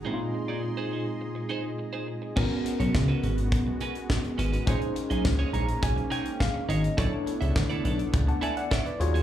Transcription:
<<
  \new Staff \with { instrumentName = "Tine electric piano" } { \time 4/4 \key ais \phrygian \tempo 4 = 104 << { r1 | r1 | r4. ais''8 gis''8 g''8 eis''8 dis''8 | r2 r16 <fis'' a''>16 <e'' gis''>16 <d'' fis''>16 <cis'' e''>16 <b' d''>8 r16 | } \\ { <ais, gis bis dis' e' eis'>1 | <b cis' fis' ais'>1 | <cis' dis' gis' bis'>1 | <d' e' a' cis''>2.~ <d' e' a' cis''>8 <eis' fis' gis' cis''>8 | } >> }
  \new Staff \with { instrumentName = "Clean electric guitar" } { \time 4/4 \key ais \phrygian <dis' gis' bis'>16 r8 <dis' gis' d''>16 r16 <dis' gis' bis'>16 <dis' gis' bis'>16 r8. <dis' gis' bis'>16 r8 <dis' gis' bis'>16 r8 | <cis' fis' b'>16 r8 <cis' fis' cis''>16 r16 <cis' fis' b'>16 <cis' fis' b'>16 r8. <cis' fis' b'>16 r8. <cis' fis' b'>16 <cis' fis' b'>16 | <dis' gis' cis''>16 r8 <dis' gis' dis''>16 r16 <dis' gis' cis''>16 <dis' gis' cis''>16 r8. <dis' gis' cis''>16 r8. <dis' gis' cis''>16 r16 | <e' a' d''>16 r8 <e' a' e''>16 r16 <e' a' d''>16 <e' a' d''>16 r8. <e' a' d''>16 r16 <e' a' d''>16 r8 <fis' gis' cis''>16 | }
  \new Staff \with { instrumentName = "Analog synth pad" } { \time 4/4 \key ais \phrygian << { <gis' ais'' bis''>1 | <b fis'>1 | <ais cis'>1 | <b d'>2.~ <b d'>8 <dis fis ais cis' gis'>8 | } \\ { dis''1 | gis1~ | gis1 | a2.~ a8 eis''8 | } >> }
  \new Staff \with { instrumentName = "Analog synth bass" } { \clef bass \time 4/4 \key ais \phrygian r1 | gis,,16 r8 b,,16 cis,8 gis,,8 b,,8 r4 gis,,8 | ais,,16 r8 b,,16 cis,8 ais,,8 b,,8 r4 gis,,8 | b,,16 r8 cis,16 d,8 b,,8 cis,8 r4 dis,8 | }
  \new DrumStaff \with { instrumentName = "Drums" } \drummode { \time 4/4 r4 r4 r4 r4 | <cymc bd>8 hh16 hh16 <bd sn>8 hh16 hh16 <hh bd>8 hh16 hh16 <bd sn>16 hh16 hh16 hh16 | <hh bd>16 hh16 hh16 hh16 <bd sn>8 hh16 hh16 <hh bd>16 hh16 hh16 hh16 <bd sn>8 hh16 hh16 | <hh bd>8 hh16 hh16 <bd sn>16 hh16 hh16 hh16 <hh bd>16 hh16 hh16 hh16 <bd sn>16 hh16 hh16 hh16 | }
>>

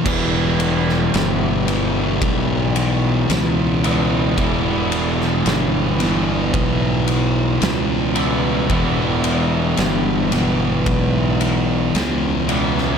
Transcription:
<<
  \new Staff \with { instrumentName = "Overdriven electric guitar" } { \time 4/4 \key e \dorian \tempo 4 = 56 <e g b e'>2.~ <e g b e'>8 <e g b e'>8 | <e g b e'>2.~ <e g b e'>8 <e g b e'>8 | <e g b e'>2.~ <e g b e'>8 <e g b e'>8 | }
  \new Staff \with { instrumentName = "Distorted electric guitar" } { \clef bass \time 4/4 \key e \dorian <e, b, e>4. <e, b, e>4. <e, b, e>4 | <e, b, e>4. <e, b, e>4. <e, b, e>4 | <e, b, e>4. <e, b, e>4. <e, b, e>4 | }
  \new Staff \with { instrumentName = "Distorted electric guitar" } { \clef bass \time 4/4 \key e \dorian <e, b, e>4. <e, b, e>2~ <e, b, e>8 | <e, b, e>4. <e, b, e>2~ <e, b, e>8 | <e, b, e>4. <e, b, e>2~ <e, b, e>8 | }
  \new Staff \with { instrumentName = "Fingered electric bass" } { \clef bass \time 4/4 \key e \dorian e,,4 g,,4 b,,4 cis,4 | e,,4 g,,4 b,,4 cis,4 | e,,4 g,,4 b,,4 cis,4 | }
  \new DrumStaff \with { instrumentName = "Drums" } \drummode { \time 4/4 <cymc bd>8 cymr16 sn16 <cymr sn>8 cymr8 <bd cymr>8 cymr8 <cymr sn>8 cymr8 | <bd cymr>8 cymr16 sn16 <cymr sn>8 <cymr sn>8 <bd cymr>8 cymr8 <cymr sn>8 cymr8 | <bd cymr>8 cymr8 <cymr sn>8 <cymr sn>8 <bd cymr>8 cymr8 <cymr sn>8 cymr16 sn16 | }
>>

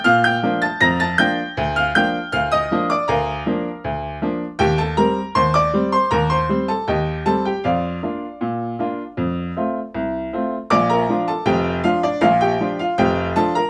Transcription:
<<
  \new Staff \with { instrumentName = "Upright piano" } { \time 2/4 \key bes \major \tempo 4 = 79 <f'' f'''>16 <g'' g'''>8 <a'' a'''>16 <bes'' bes'''>16 <a'' a'''>16 <g'' g'''>8~ | <g'' g'''>16 <f'' f'''>16 <g'' g'''>8 <f'' f'''>16 <ees'' ees'''>8 <d'' d'''>16 | <bes' f'' bes''>4 r4 | <g' g''>16 <a' a''>16 <bes' bes''>8 <c'' c'''>16 <d'' d'''>8 <c'' c'''>16 |
<bes' bes''>16 <c'' c'''>8 <a' a''>16 <g' ees'' g''>8 <a' a''>16 <g' g''>16 | <f' d'' f''>2~ | <f' d'' f''>4. r8 | <d'' d'''>16 <bes' bes''>8 <a' a''>16 <g' g''>8 <f' f''>16 <d' d''>16 |
<f' f''>16 <g' g''>8 <f' f''>16 <g' g''>8 <a' a''>16 <bes' bes''>16 | }
  \new Staff \with { instrumentName = "Upright piano" } { \clef bass \time 2/4 \key bes \major bes,8 <f bes d'>8 f,8 <f bes d'>8 | d,8 <f bes d'>8 d,8 <f bes d'>8 | d,8 <f bes d'>8 d,8 <f bes d'>8 | ees,8 <g c'>8 ees,8 <g c'>8 |
ees,8 <g c'>8 ees,8 <g c'>8 | f,8 <bes d' f'>8 bes,8 <bes d' f'>8 | f,8 <a c' f'>8 c,8 <a c' f'>8 | <bes,, bes,>8 <f d' f'>8 <f,, f,>8 <f d'>8 |
<bes,, bes,>8 <f d' f'>8 <f,, f,>8 <f d' f'>8 | }
>>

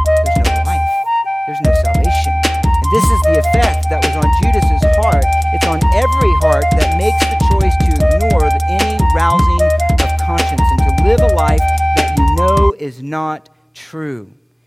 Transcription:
<<
  \new Staff \with { instrumentName = "Flute" } { \time 4/4 \key ees \major \tempo 4 = 151 ees''8 f''8 g''8 g''4 bes''8 g''4 | ees''8 f''8 g''8 g''4 bes''8 c'''4 | ees''8 f''8 g''8 g''4 bes''8 g''4 | ees''8 f''8 g''8 g''4 bes''8 c'''4 |
ees''8 f''8 g''8 g''4 bes''8 g''4 | ees''8 f''8 g''8 g''4 bes''8 c'''4 | ees''8 f''8 g''8 g''4 bes''8 g''4 | ees''8 f''8 g''8 g''4 bes''8 c'''4 | }
  \new Staff \with { instrumentName = "808-style bass" } { \clef bass \time 4/4 \key ees \major ees,8. ees,4~ ees,16 r2 | ees,8. ees,4.~ ees,16 ees,8. g16 ees,8~ | ees,8. ees,4.~ ees,16 ees,8 ees,8 ees,8 | ees,8. ees,4.~ ees,16 ees,4 ees,8~ |
ees,8. ees,4~ ees,16 d,16 ees,16 ees,4 ees,8 | ees,8. ees,4.~ ees,16 ees,8. g16 ees,8~ | ees,8. ees,4.~ ees,16 ees,8 ees,8 ees,8 | ees,8. ees,4.~ ees,16 ees,4 ees,8 | }
  \new DrumStaff \with { instrumentName = "Drums" } \drummode { \time 4/4 hh16 hh16 hh16 <hh bd>16 <hc hh>16 hh16 hho8 r4 r4 | <hh bd>16 hh16 hh16 <hh bd>16 hh16 hh16 hh8 <hc hh>16 hh16 <hh bd>16 hh16 hh16 hh16 <hh bd>8 | hh16 hh16 hh16 <hh bd>16 <hc hh>16 hh16 hh8 <hc hh>16 hh16 <hh bd>16 hh16 <hh bd>16 hh16 <hh bd>8 | <hh bd>16 hh16 hh16 <hh bd>16 hh16 hh16 hh8 <hc hh>16 hh16 <hh bd>16 hh16 hh16 hh16 <hh bd>8 |
hh16 hh16 hh16 <hh bd>16 <hc hh>16 hh16 hho8 <hc hh>16 hh16 <hh bd>16 <hh bd>16 <hh bd>16 hh16 <hh bd>32 hh32 hh32 hh32 | <hh bd>16 hh16 hh16 <hh bd>16 hh16 hh16 hh8 <hc hh>16 hh16 <hh bd>16 hh16 hh16 hh16 <hh bd>8 | hh16 hh16 hh16 <hh bd>16 <hc hh>16 hh16 hh8 <hc hh>16 hh16 <hh bd>16 hh16 <hh bd>16 hh16 <hh bd>8 | <hh bd>16 hh16 hh16 <hh bd>16 hh16 hh16 hh8 <hc hh>16 hh16 <hh bd>16 hh16 hh16 hh16 <hh bd>8 | }
>>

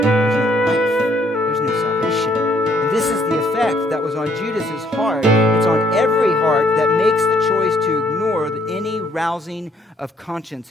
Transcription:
<<
  \new Staff \with { instrumentName = "Recorder" } { \time 4/4 \key a \major \tempo 4 = 47 b'4 a'2~ a'8 r8 | a'1 | }
  \new Staff \with { instrumentName = "Nylon-string guitar" } { \time 4/4 \key a \major a,16 cis'16 e'16 cis'8 e16 e'16 cis'16 e16 cis'16 e'16 cis'8 e16 e'16 cis'16 | <a, e cis' e' a' cis''>1 | }
>>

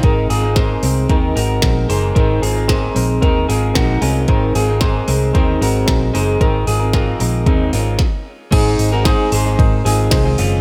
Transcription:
<<
  \new Staff \with { instrumentName = "Reed electric piano" } { \time 4/4 \key aes \mixolydian \tempo 4 = 113 <c' aes' bes'>8 r8 <c' aes' bes'>8 r8 <c' aes' bes'>8 r8 <c' aes' bes'>8 r8 | <c' aes' c''>8 r8 <c' aes' bes'>8 r8 <c' aes' bes'>8 r8 <c' aes' bes' bes''>8 aes''8 | <c' aes' c''>8 r8 <c' aes' c''>8 r8 <c' aes' c''>8 r8 <c' aes' bes'>8 r8 | <c' aes' bes'>8 r8 <c' aes' bes'>8 r8 <c' aes' bes'>8 r4. |
<ees' aes' c''>8 r8 <ees' aes' c''>8 r8 <ees' aes' bes'>8 r8 <ees' aes' c''>8 r8 | }
  \new Staff \with { instrumentName = "Clean electric guitar" } { \time 4/4 \key aes \mixolydian <ees' bes'>8 <f' aes'>8 <aes' c''>4 <ees' bes'>8 <ges' bes'>4 <aes' c''>8 | <ees' bes'>8 <f' aes'>8 <aes' c''>4 <ees' bes'>8 <f' aes'>8 <ees' ges'>8 <des' f'>8 | <ees' bes'>8 <f' aes'>8 <aes' c''>4 <ees' bes'>8 <ges' bes'>4 <aes' c''>8 | <ees' bes'>8 <f' aes'>8 <c' f'>4 <c' ees'>8 <des' f'>8 r4 |
<ees' aes'>8. <ges' bes'>16 <ees' aes'>8 <aes' c''>4 <f' aes'>4 <des' f'>8 | }
  \new Staff \with { instrumentName = "Clean electric guitar" } { \time 4/4 \key aes \mixolydian <aes c' ees' bes'>8. <c' ees' bes'>8. <aes c' ees' bes'>8 <aes c' ees' bes'>8 <aes c' ees' bes'>4 <aes c' ees' bes'>8 | <aes c' ees' bes'>8. <c' ees' bes'>8. <aes c' ees' bes'>8 <aes c' ees' bes'>8 <aes c' ees' bes'>4 <aes c' ees' bes'>8 | <aes c' ees' bes'>8. <c' ees' bes'>8. <aes c' ees' bes'>8 <aes c' ees' bes'>8 <aes c' ees' bes'>4 <aes c' ees' bes'>8 | <aes c' bes'>8. <c' ees' bes'>8. <aes c' ees' bes'>8 <aes c' ees' bes'>8 <aes c' ees' bes'>8 r4 |
<aes c' ees' aes'>8. <aes c' ees' aes'>4 <aes c' ees' aes'>8. <aes c' ees' aes'>8. <aes, ees aes c' ees' aes'>8. | }
  \new Staff \with { instrumentName = "Fingered electric bass" } { \clef bass \time 4/4 \key aes \mixolydian aes,,8 aes,,4 c,8 ees,8 aes,,8 bes,,8 ges,,8 | aes,,8 aes,,4 bes,,8 ees,8 aes,,8 bes,,8 c,8 | aes,,8 aes,,4 c,8 ees,8 aes,,8 bes,,8 ges,,8 | aes,,8 aes,,4 bes,,8 ees,8 aes,,8 r4 |
aes,,8 aes,,8. r16 aes,,8 aes,8 aes,,8 c,8 ges,,8 | }
  \new DrumStaff \with { instrumentName = "Drums" } \drummode { \time 4/4 <hh bd>8 hho8 <hh bd sn>8 hho8 <hh bd>8 hho8 <hh bd sn>8 hho8 | <hh bd>8 hho8 <hh bd sn>8 hho8 <hh bd>8 hho8 <hh bd sn>8 hho8 | <hh bd>8 hho8 <hh bd sn>8 hho8 <hh bd>8 hho8 <hh bd sn>8 hho8 | <hh bd>8 hho8 <hh bd sn>8 hho8 <hh bd>8 hho8 <bd sn>4 |
<cymc bd cymr>8 hho8 <bd cymr sn>8 hho8 <bd cymr>8 hho8 <bd cymr sn>8 hho8 | }
>>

